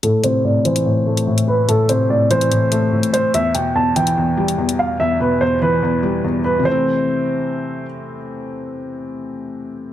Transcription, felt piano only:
\new Staff \with { instrumentName = "Felt piano" } { \clef bass \time 4/4 \key a \minor \tempo 4 = 145 a,8 c8 a,8 e8 a,8 a8 a,4 | a,8 c8 a,8 e8 a,8 a8 a,4 | e,8 b,8 e,8 e8 e,8 g8 e,4 | e,8 b,8 e,8 e8 e,8 g8 e,4 |
<c e a c'>1~ | <c e a c'>1 | }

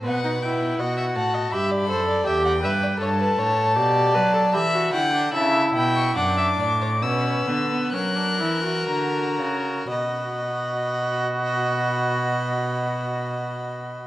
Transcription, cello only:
\new Staff \with { instrumentName = "Cello" } { \clef bass \time 4/4 \key e \minor \tempo 4 = 72 b,4 b,8 a,8 g,8 fis,8 e,8 g,8 | \key b \minor g,8 a,8 b,8 fis8 e8 d8 cis8 b,8 | fis,8 a,8 b,8 d8 fis8 e8 d8 cis8 | b,1 | }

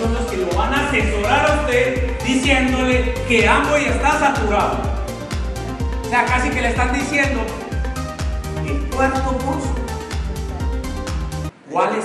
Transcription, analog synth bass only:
\new Staff \with { instrumentName = "Analog synth bass" } { \clef bass \time 4/4 \key c \dorian \tempo 4 = 125 c,16 r16 c,16 r16 c,16 r16 c,16 c,16 r8 g,,16 r16 c,16 r16 c,16 r16 | c,16 r16 c,16 r16 c,16 r16 c,16 c,16 c,16 r16 g,,16 r16 c,16 r16 c,16 r16 | bes,,16 r16 bes,,16 r16 bes,,16 r16 bes,,16 bes,,16 bes,,16 r16 bes,16 r16 bes,,16 r16 bes,,16 r16 | bes,,16 r16 bes,,16 r16 bes,,16 r16 bes,,16 bes,,16 bes,,16 r16 bes,16 r16 bes,,16 r16 bes,,16 r16 |
ees,16 r16 ees,16 r16 ees,16 r16 ees,16 ees,16 r8 ees,,16 r16 ees,16 r16 ees,16 r16 | ees,16 r16 ees,16 r16 ees,16 r16 ees,16 ees,16 ees,16 r16 ees,,16 r16 ees,16 r16 ees,16 r16 | }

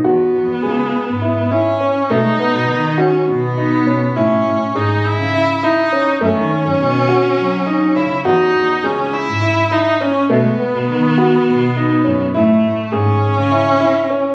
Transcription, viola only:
\new Staff \with { instrumentName = "Viola" } { \time 7/8 \key e \major \tempo 4 = 102 b2~ b8 cis'4 | dis'4. cis'8 b4. | cis'4 dis'8 e'4 dis'4 | cis'2. e'8 |
dis'4 cis'8 e'4 dis'8 cis'8 | b2.~ b8 | a4 cis'2~ cis'8 | }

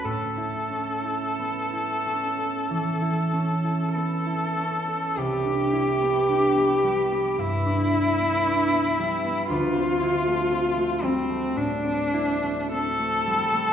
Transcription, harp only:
\new Staff \with { instrumentName = "Harp" } { \time 4/4 \key a \major \tempo 4 = 54 <a, a cis' a'>16 e'16 cis'16 e'16 b16 e'16 cis'16 a'16 e16 e'16 cis'16 e'16 b16 e'16 cis'16 a'16 | \key c \major c,16 d'16 e'16 b16 d'16 b16 g16 b16 g,16 d'16 e'16 b16 d'16 b16 g16 b16 | d,16 c'16 e'16 a16 c'16 a16 g16 a16 a,16 c'16 e'16 a16 c'16 a16 g16 a16 | }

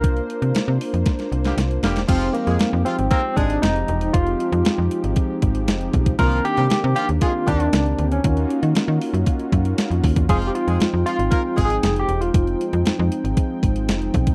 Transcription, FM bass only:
\new Staff \with { instrumentName = "FM bass" } { \clef bass \time 4/4 \key f \minor \tempo 4 = 117 c,8 r16 c16 c16 c16 r16 f,16 r8 c,8 c,8 e,,8 | f,,8 r16 f,16 f,16 f,16 r16 aes,,16 r8 aes,,8 f,,8 e,,8 | f,,8 r16 f,16 f,16 f,16 r16 aes,,16 r8 aes,,8 f,,8 ces,8 | c,8 r16 c16 c16 c16 r16 ees,16 r8 ees,8 des,8 d,8 |
ees,8 r16 ees16 ees16 ees16 r16 ges,16 r8 ges,8 r16 f,16 ees,16 e,16 | f,,8 r16 f,16 f,16 f,16 r16 aes,,16 r8 aes,,8 f,,8 e,,8 | f,,8 r16 f,16 f,16 f,16 r16 aes,,16 r8 aes,,8 f,,8 ces,8 | }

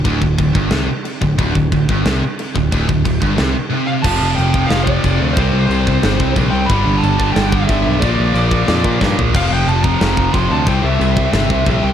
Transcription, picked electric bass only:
\new Staff \with { instrumentName = "Picked electric bass" } { \clef bass \time 4/4 \key d \minor \tempo 4 = 181 d,,8 d,,8 d,,8 g,,8 c,8 r4 d,,8 | d,,8 d,,8 d,,8 g,,8 c,8 r4 d,,8 | d,,8 d,,8 d,,8 g,,8 c,8 r4. | f,,8 f,,8 f,,4 f,,4 f,,8 d,8 |
c,8 c,8 c,4 g,,8 c,8 bes,,8 c,8 | g,,8 g,,8 g,,4 g,,4 g,,8 b,,8 | bes,,8 bes,,8 bes,,4 f,8 bes,8 g,8 bes,,8 | f,,8 f,,8 f,,4 f,,4 f,,8 d,8 |
c,8 c,8 c,4 g,,8 c,8 bes,,8 c,8 | }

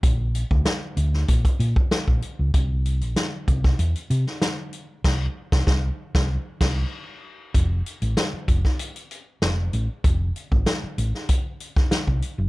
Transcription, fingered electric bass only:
\new Staff \with { instrumentName = "Fingered electric bass" } { \clef bass \time 4/4 \key f \major \tempo 4 = 96 bes,,8. d,16 r8 d,8 bes,,16 r16 bes,16 r8 bes,,16 r16 des,16 | c,8. bes,,16 r8 c,8 e,16 r16 c16 r4 r16 | c,8 r16 c,16 c,8 r16 c,8 r16 c,8 r4 | f,,8 r16 a,,16 r8 f,,16 r4 r16 f,,8 a,,16 r16 |
f,,8 r16 aes,,16 r8 a,,16 r4. c,16 r16 ges,,16 | }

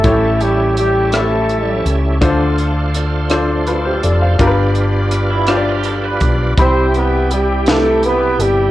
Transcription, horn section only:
\new Staff \with { instrumentName = "Horn section" } { \time 6/8 \key c \major \tempo 4. = 55 << { a'8 g'8 g'8 a'4 r8 | r2. | r2. | c''8 b'8 g'8 a'8 b'8 g'8 | } \\ { <des' e'>4 r8 <cis' e'>4. | r2. | r2. | <e' g'>4. r4. | } >> }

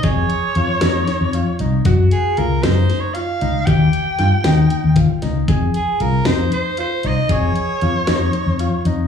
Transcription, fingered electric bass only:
\new Staff \with { instrumentName = "Fingered electric bass" } { \clef bass \time 7/8 \key f \minor \tempo 4 = 116 f,8 r8 f,16 r16 f,8 r16 f,8 r16 c,8 | ges,8 r8 des,8 ges,8 r4 des,16 r16 | ees,8 r8 g,16 r16 ees,8 r16 ees,8 r16 des,8 | f,8 r8 c,8 f,8 r4 c,16 r16 |
f,8 r8 f,16 r16 f,8 r16 f,8 r16 f,8 | }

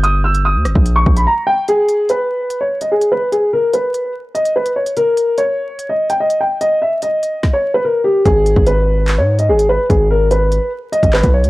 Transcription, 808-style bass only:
\new Staff \with { instrumentName = "808-style bass" } { \clef bass \time 4/4 \key gis \minor \tempo 4 = 146 g,,4~ g,,16 dis,16 g,,16 ais,,8. ais,,8 r4 | r1 | r1 | r1 |
r1 | gis,,8. gis,,4. gis,8. gis,,8. r16 | gis,,4.~ gis,,16 r4 gis,,8 b,,8 dis,16 | }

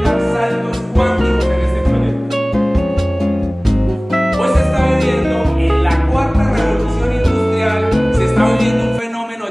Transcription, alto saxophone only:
\new Staff \with { instrumentName = "Alto saxophone" } { \time 4/4 \key aes \mixolydian \tempo 4 = 134 bes'4. r8 c''8 bes'8 c''4~ | c''8 r8 des''8 c''8 des''4. r8 | r4 e''8 d''8 ees''8 c''8 aes'8 ees'8 | \key cis \minor e'8 gis'8 r4. b'8 gis'8 b'8 |
a'4. b'8 a'8 c''8 b'4 | }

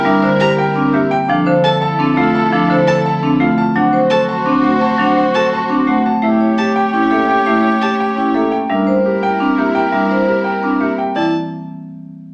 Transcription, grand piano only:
\new Staff \with { instrumentName = "Grand piano" } { \time 7/8 \key f \major \tempo 4 = 170 e''8 r8 g'8 g''8 r8 e''8 g''8 | f''8 r8 a'8 a''8 r8 f''8 a''8 | f''8 r8 a'8 a''8 r8 f''8 a''8 | fis''8 r8 a'8 a''8 r8 fis''8 a''8 |
fis''8 r8 a'8 a''8 r8 fis''8 a''8 | e''8 r8 g'8 g''8 r8 e''8 g''8 | e''8 r8 g'8 g''8 r8 e''8 g''8 | e''8 r8 g'8 g''8 r8 e''8 g''8 |
e''8 r8 g'8 g''8 r8 e''8 g''8 | d''8 r2. | }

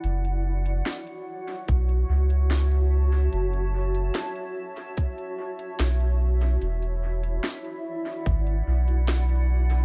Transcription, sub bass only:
\new Staff \with { instrumentName = "Sub bass" } { \clef bass \time 4/4 \key fis \minor \tempo 4 = 73 fis,,4 r4 b,,8 cis,4. | fis,,4 r2 b,,4 | e,,4 r4 gis,,8 b,,4. | }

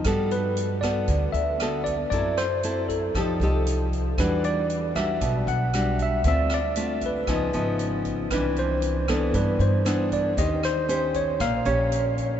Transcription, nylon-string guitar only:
\new Staff \with { instrumentName = "Nylon-string guitar" } { \time 4/4 \key g \major \tempo 4 = 116 << { <b fis' a'>4. <b fis' a'>4. <b fis' a'>8 r8 | <c' e' a'>8 r8 <c' e' a'>4 <ees' g' a'>8 <ees' g' a'>4. | <g d' fis'>4. <g d' fis'>4. <g d' fis'>4 | <a c' f'>8 r8 <a c' f'>4 <eis b dis'>8 <eis b dis'>4. |
<e d'>4. <e b d'>4. <e b d'>4 | <cis' g' c''>8 r8 <cis' g' c''>4 r8 <cis' g'>4. | } \\ { g2 d2 | fis2 f2 | e2 b,2 | d2 cis2 |
c2 g,2 | ees2 bes,2 | } >> }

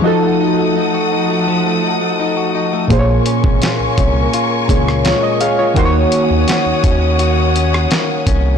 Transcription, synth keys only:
\new Staff \with { instrumentName = "Synth keys" } { \time 4/4 \key bes \minor \tempo 4 = 84 << { r1 | r2. <f' des''>16 ees''16 <aes' f''>16 <f' des''>16~ | <f' des''>16 r2. r8. | } \\ { <f ees' ges' a'>1 | <bes, bes aes' c'' des''>2~ <bes, bes aes' c'' des''>8 <bes, bes aes' des''>4. | <ees bes ges' c'' des''>1 | } >> }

